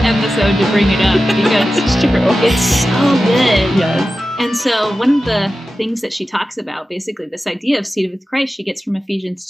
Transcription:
0.00 D3 A3 D4
0.20 D3 A3 D4, crash
0.42 kick
0.61 D3 A3 D4, snare, crash
0.82 D3 A3 D4, kick
1.02 D3 A3 D4, kick, crash
1.45 D3 A3 D4, snare, crash
1.65 D3 A3 D4
1.86 B2 F#3 B3, kick, crash
2.08 kick
2.28 B2 F#3 B3, snare, crash
2.48 B2 F#3 B3, kick
2.70 B2 F#3 B3, kick, snare
2.81 snare
2.92 snare
3.03 snare
3.11 B2 F#3 B3, snare
3.24 snare
3.33 B2 F#3 B3, snare
3.45 snare
3.55 E2 B2 E3, kick, ride
3.76 E2 B2 E3 G5, ride
3.98 snare, ride
4.17 E5, ride
4.38 D5, ride
4.59 B4, ride
4.83 snare, ride
5.05 ride
5.23 E2 B2 E3, kick, ride
5.46 E2 B2 E3, ride
5.67 snare, ride
5.88 ride
6.10 snare
6.20 snare
6.41 high tom
6.51 mid tom
6.72 floor tom
6.83 floor tom

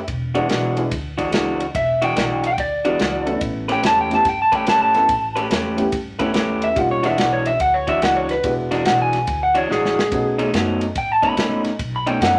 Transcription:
0.08 E1, kick, ride
0.34 E3 G#3 B3 D4 E4 F#4, ride
0.49 B1 E3 G#3 D4 F#4, snare, ride
0.76 G#3 B3 D4 E4 G#4, ride
0.91 D2, kick, ride
1.18 E3 G#3 D4 F#4, kick, ride
1.32 C#2 E3 G#3 B3 D4 E4 F#4 G#4, snare, ride
1.60 ride
1.75 E1 E5, kick, ride
2.02 E3 G#3 D4 F#4 G5, ride
2.16 B1 E3 G#3 D4 F#4, snare, ride
2.44 G5, ride
2.58 D2 D5, kick, ride
2.85 E3 G#3 B3 D4 E4 F#4, ride
2.99 C#2 E3 G#3 D4 F#4, snare, ride
3.26 A3 B3 C#4 E4 A4, ride
3.41 A1, kick, ride
3.68 A3 C#4 G4 B4 G5, snare, ride
3.83 E2 A3 C#4 G4 B4 A5, snare, ride
4.01 G5
4.10 A3 B3 C#4 E4 G4, snare, ride
4.15 A5
4.25 G2 G5, kick, snare, ride
4.42 A5
4.52 A3 C#4 G4 B4 G5, kick, ride
4.66 F#2 A3 C#4 G4 B4 A5, snare, ride
4.82 A5
4.94 A3 B3 C#4 E4 A4, snare, ride
5.09 A1, kick, ride
5.36 A3 C#4 G4 B4, ride
5.50 E2 A3 C#4 G4 B4, snare, ride
5.76 A3 B3 C#4 E4 G4, ride
5.92 G2, kick, ride
6.19 A3 B3 C#4 E4 G4 A4 B4, kick, ride
6.34 D#2 A3 C#4 G4 B4, snare, ride
6.62 E5, ride
6.76 E1 G3 A#3 C#4 D#4 F4 F#5, kick, ride
6.91 C#5
7.03 E3 G#3 B3 D4 E4 F#4 E5, snare, ride
7.18 B1 E3 G#3 D4 F#4 F#5, snare, ride
7.33 C#5
7.45 E5, ride
7.60 D2 F#5, kick, ride
7.74 C#5
7.87 E3 G#3 D4 F#4 E5, kick, ride
8.01 C#2 E3 G#3 D4 F#4 F#5, snare, ride
8.16 C#5
8.29 B4, snare, ride
8.43 E1 G#3 B3 D4 E4 F#4, kick, ride
8.71 E3 G#3 D4 F#4, snare, ride
8.85 B1 E3 G#3 D4 F#4 F#5, snare, ride
9.02 G#5
9.13 snare, ride
9.27 D2, kick, ride
9.43 F#5
9.55 E3 G#3 D4 F#4 C#5, ride
9.69 A1 E3 G#3 D4 F#4 G#4, snare
9.85 snare
9.99 snare
10.11 B1 A3 B3 C#4 D#4 F#4, kick, ride
10.38 B2 A3 C#4 D#4, ride
10.53 F#2 B2 A3 B3 C#4 D#4 F#4, snare, ride
10.81 ride
10.96 A2 G5, kick, ride
11.12 A5
11.22 B2 A3 C#4 D#4 B5, kick, ride
11.37 G#2 B2 A3 C#4 D#4, snare, ride
11.65 snare, ride
11.79 B1, kick, ride
11.96 B5
12.06 B2 A3 C#4 D#4 G5, ride
12.21 F#2 B2 A3 C#4 D#4 F#5, snare, ride

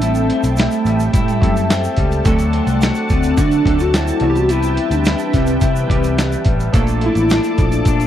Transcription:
Already playing: A1 G3 A3 C4 E4 A4 E5 G5 A5
0.02 A2 C4 E4, closed hi-hat, shaker
0.15 closed hi-hat, shaker
0.30 C4, closed hi-hat
0.43 B1, closed hi-hat, shaker
0.57 A3 E4, snare, closed hi-hat, shaker
0.71 closed hi-hat, shaker
0.85 A1 G3, closed hi-hat, shaker
1.00 closed hi-hat, shaker
1.13 A2 G3 E4, kick, closed hi-hat, shaker
1.21 A3
1.28 G3, closed hi-hat, shaker
1.41 F#2 A3 C4 E4 G4 A4, kick, closed hi-hat
1.57 closed hi-hat, shaker
1.70 C4, snare, closed hi-hat, shaker
1.84 closed hi-hat, shaker
1.97 C#2 G3, kick, closed hi-hat
2.12 closed hi-hat, shaker
2.24 D2 D3 E3 A3 C4 D4 F#4 A4 D5 F#5, kick, closed hi-hat, shaker
2.31 F#3
2.39 closed hi-hat, shaker
2.53 C4, closed hi-hat
2.67 C2, closed hi-hat, shaker
2.81 F#4, snare, closed hi-hat, shaker
2.95 closed hi-hat, shaker
3.09 D2 A3 C4, kick, closed hi-hat, shaker
3.23 closed hi-hat, shaker
3.37 D3 D4 F#4, kick, closed hi-hat, shaker
3.51 closed hi-hat, shaker
3.65 D2 F#3 A3 C4 D4 A4, kick, closed hi-hat
3.79 F#4, closed hi-hat, shaker
3.94 C4 E4, snare, closed hi-hat, shaker
4.08 closed hi-hat, shaker
4.20 C2 C3 E3 G3 B3 C4 F#4 B4 E5 G5, closed hi-hat
4.30 G4
4.36 F#4, closed hi-hat, shaker
4.49 C3 E4, closed hi-hat, shaker
4.62 closed hi-hat, shaker
4.77 closed hi-hat
4.86 E4
4.91 D2 D4, closed hi-hat, shaker
5.05 E4, snare, closed hi-hat, shaker
5.19 closed hi-hat, shaker
5.33 C2 G3 C4, kick, snare, closed hi-hat, shaker
5.47 closed hi-hat, shaker
5.61 C3 E4, kick, closed hi-hat, shaker
5.76 shaker
5.88 C2 E3 G3 C4 G4 B4, kick, closed hi-hat
6.04 closed hi-hat, shaker
6.17 B3, snare, closed hi-hat, shaker
6.32 closed hi-hat, shaker
6.45 A1 G3, kick, closed hi-hat
6.60 closed hi-hat, shaker
6.72 A#1 A#2 F3 A3 A#3 D4 A4 D5 A5 D6, kick, closed hi-hat, shaker
6.87 closed hi-hat, shaker
7.01 A3 E4, closed hi-hat
7.15 A1, closed hi-hat, shaker
7.30 D4, snare, closed hi-hat, shaker
7.44 closed hi-hat, shaker
7.58 A#1 F3 D4, kick, closed hi-hat, shaker
7.72 closed hi-hat, shaker
7.85 A#2 D4, kick, closed hi-hat, shaker
8.00 closed hi-hat, shaker

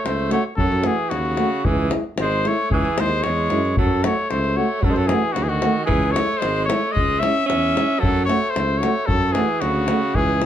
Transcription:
0.05 C#2 A3 C5, davul high
0.19 davul high
0.30 A3 F#4 C#5, davul high
0.56 F#2 F#3 A4, davul low
0.72 davul high
0.83 E3 A3 F#4 G#4, davul high
1.10 D#2 C#3 F#4, davul high
1.25 davul high
1.37 A3 F#4, davul high
1.64 C#2 E3 G#4, davul low
1.90 G#3 E4, davul high
2.16 G#1, davul high
2.21 G#3 C5
2.32 davul high
2.43 G#3 E4, davul high
2.48 A3 C#5
2.71 C#2 E3 G#4, davul low
2.85 davul high
2.98 D#2 G#3 E4 C5, davul high
3.23 E2 G#3 C#5, davul high
3.38 davul high
3.50 F#2 G#3 E4, davul high
3.65 davul high
3.77 F#2 F#3 A4, davul low
4.04 A3 F#4 C#5, davul high
4.30 C#2 A3 C5, davul high
4.44 davul high
4.56 A3 F#4 C#5
4.81 F#2 F#3 A4, davul low
4.90 G#3 C5
4.95 F#3 A4, davul high
5.07 E3 F#4 G#4, davul high
5.12 A3
5.33 C#3 F#4, davul high
5.37 D2
5.43 E3 G#4
5.48 D#3 F#4, davul high
5.62 A3 F#4, davul high
5.85 E3 G#4, davul low
5.91 C#2
6.03 davul high
6.11 A3 C#5
6.16 G#3 E4, davul high
6.38 G#3 C5
6.42 G#1, davul high
6.56 davul high
6.65 A3 C#5
6.70 G#3 E4, davul high
6.92 G#3 D#5
6.96 C#2, davul low
7.10 davul high
7.20 C#4 E4 E5, davul high
7.24 G#3
7.37 davul high
7.46 E2 C#4 E5, davul high
7.64 davul high
7.74 G#3 E4, davul high
7.90 davul high
7.99 F#3 A4, davul low
8.03 F#2
8.17 davul high
8.25 A3 F#4 C#5
8.29 davul high
8.50 C5
8.55 C#2 A3, davul high
8.70 davul high
8.78 F#4 C#5
8.82 A3, davul high
9.06 F#2 F#3 A4, davul low
9.23 davul high
9.32 E3 A3 F#4 G#4, davul high
9.61 D2 C#3 F#4, davul high
9.75 davul high
9.88 A3 F#4, davul high
10.15 C#2 E3 G#4, davul low
10.29 davul high
10.41 E4, davul high

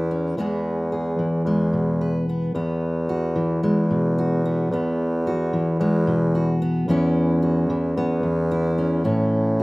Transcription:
Already playing: E2 E3 B3 E4
0.11 C#4
0.37 E2 E3 G#3 B3 G#4
0.92 G#4
1.19 E3
1.45 E2 G#3
1.73 B2
2.01 B4
2.29 B3
2.54 E2 B3
3.09 F#4
3.35 E3
3.62 E2 G#3
3.90 B2
4.18 F#4
4.45 B3
4.70 E2 B3
5.27 F#4
5.53 E3
5.79 E2 G#3
6.07 B2
6.35 F#4
6.62 B3
6.88 E2 E3 B3 C#4 E4
7.42 F#4
7.70 E3
7.96 E2 B3
8.23 E2
8.51 E4
8.78 C#4
9.04 A2 C#4
9.60 F#4

